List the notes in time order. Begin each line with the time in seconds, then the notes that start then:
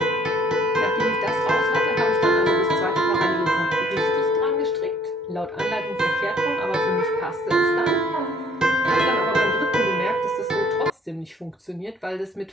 Already playing: A3 A4
0.00 B4
0.25 A4
0.51 B4
0.75 C5
1.00 B4
1.27 A4
1.49 C5
1.75 B4
1.97 A4
2.22 F4
2.46 E4
2.70 E4
2.96 F4
3.14 F4
3.21 E4
3.46 C5
3.71 B4
3.97 A4
5.59 B4
5.99 C5
6.37 B4
6.74 A4
7.50 F4
7.86 E4
8.22 C4
8.61 C5
8.85 E4 F4 A4
8.90 B4 C5
8.99 E5
9.35 C5
9.74 B4
10.50 A4
10.86 F4